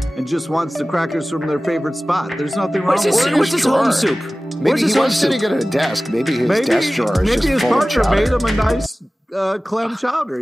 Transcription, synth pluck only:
0.75 D5
1.12 D5
1.65 E5
2.53 E5
2.97 E5
7.81 D5
8.17 D5
8.69 E5

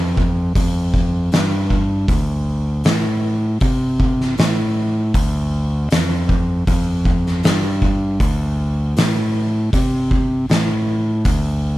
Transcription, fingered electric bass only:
Already playing: F2
0.56 F2
1.32 G2
2.09 D2
2.85 A2
3.61 C3
4.39 A2
5.14 D2
5.92 F2
6.67 F2
7.44 G2
8.20 D2
8.97 A2
9.74 C3
10.50 A2
11.25 D2

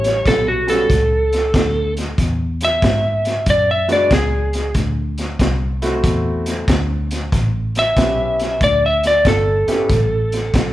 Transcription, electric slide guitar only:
Already playing: C#5
0.27 A4
0.48 F#4
0.70 A4
2.65 E5
3.50 D5
3.71 E5
3.92 D5
4.14 G#4
7.79 E5
8.64 D5
8.86 E5
9.07 D5
9.28 A4

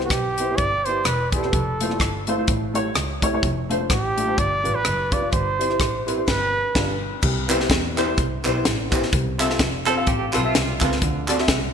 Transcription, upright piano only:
Already playing: C3
0.03 B3 G4
0.39 B3 E4 G4 C5
0.49 B3 E4 G4 C5
0.87 B3 E4 G4 D5
1.33 B3 E4 G4 D5
1.44 B3 E4 G4 C5
1.80 A3 E4 F4 C5
1.89 A3 E4 F4 D5
2.27 A3 E4 F4 C5
2.37 A3 E4 F4 C5
2.48 A2
2.74 A3 E4 G4 C#5
3.22 A3 E4 G4 C#5
3.33 A3 E4 G4 C#5
3.69 A3 D4 F4 C5
3.79 A3 D4 F4 C5
4.17 A3 D4 F4 G4
4.26 A3 D4 F4 C5
4.36 G2
4.63 G3 D4 F4 B4
5.10 G3 D4 F4 B4
5.20 G3 D4 F4 D5
5.31 G2
5.58 G3 C4 E4 C5
5.68 G3 C4 E4 C5
6.06 G3 C4 E4 B4
6.16 G3 C4 E4 C5
6.74 G3 D4 F4 B4
7.22 C3
7.48 B3 E4 G4 C5
7.59 B3 E4 G4 C5
7.97 B3 E4 G4 C5
8.06 B3 E4 G4 C5
8.44 B3 E4 G4 C5
8.53 B3 E4 G4 C5
8.90 B3 E4 G4 C5
9.12 C3
9.38 C4 F4 A4 E5
9.49 C4 F4 A4 E5
9.86 C4 F4 A4 C5
9.96 C4 F4 A4 F5
10.33 C4 F4 A4 B4
10.43 C4 F4 A4 E5
10.80 C4 F4 A4 B4
11.02 D3
11.28 C4 F#4 A4 D5
11.38 C4 F#4 A4 E5

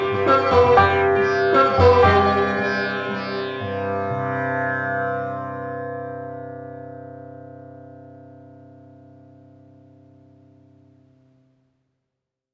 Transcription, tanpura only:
Already playing: G2 C3 G3
0.10 G2
0.63 C3
1.16 G3
1.67 G3
2.04 C3
2.57 G3
3.08 G3
3.60 G2
4.10 C3

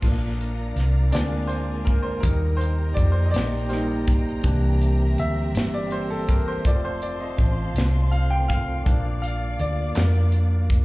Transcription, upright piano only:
0.01 F3 A#3 D4
1.11 G#3 C4 D4 D5
1.47 C5
1.85 A#4
2.03 C5
2.20 G3 A#3 D#4 A#4
2.57 C5
2.94 D5
3.12 C5
3.25 D#5
3.31 D5
3.69 G3 A#3 D#4 C5
4.42 E3 A#3 D4
5.19 E5
5.74 D5
5.92 C5
6.10 A4
6.29 A#4
6.48 C5
6.66 F3 A3 C4 D5
6.85 C5
7.02 D5
7.20 D#5
8.11 F5
8.30 G5
8.48 F5
8.85 F3 A#3 D4
9.22 F5
9.60 D5
9.95 A#4

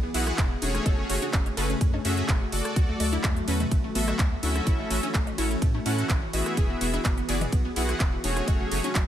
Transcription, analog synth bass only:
0.14 B1
0.38 E1
0.62 E1
0.86 F#1
1.10 F#1
1.33 F#1
1.57 F#1
1.81 F#2
2.05 F#2
2.29 F#1
2.52 F#1
2.76 D2
3.00 D2
3.24 E2
3.48 E2
3.72 A1
3.95 A1
4.19 D2
4.43 D2
4.67 A1
4.91 A1
5.14 A1
5.38 A1
5.62 A2
5.86 A2
6.10 A1
6.33 A1
6.57 E1
6.81 E1
7.05 F#1
7.29 F#1
7.52 B1
7.76 B1
8.00 E1
8.24 E1
8.48 F#1
8.72 F#1
8.95 F#1

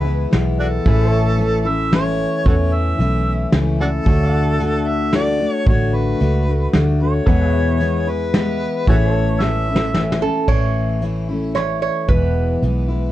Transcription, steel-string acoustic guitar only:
0.04 E3 G#3 B3 E4
0.31 E3 G#3 B3 E4
0.85 A2 E3 A3 C#4 E4
1.37 E3 A3 C#4 E4
1.65 C#4 E4
1.91 E3 A3 C#4 E4
2.45 A2 E3 A3 C#4 E4
2.98 E3 A3 C#4 E4
3.53 E3 A3 C#4 E4
3.79 A3 C#4 E4
4.05 D3 A3 D4 F#4
4.59 D3 A3 D4 F#4
5.13 D3 A3 D4 F#4
5.40 A3 D4 F#4
5.67 D3 A3 D4 F#4
6.20 D3 A3 D4 F#4
6.46 A3 D4 F#4
6.73 D3 A3 D4 F#4
7.00 A3 D4 F#4
7.26 E2 B2 E3 G#3 B3 E4
7.80 E3 G#3 B3 E4
8.07 E3 G#3 B3 E4
8.34 E3 G#3 B3 E4
8.88 A2 E3 A3 C#4 E4
9.41 E3 A3 C#4 E4
9.68 A3 C#4 E4
9.95 E3 A3 C#4 E4
10.21 A3 C#4 E4
10.48 A2 E3 A3 C#4 E4
11.01 E3 A3 C#4 E4
11.29 A3 C#4 E4
11.55 E3 A3 C#4 E4
12.08 E2 B2 E3 G#3 B3 E4
12.63 E3 G#3 B3 E4
12.88 E3 G#3 B3 E4

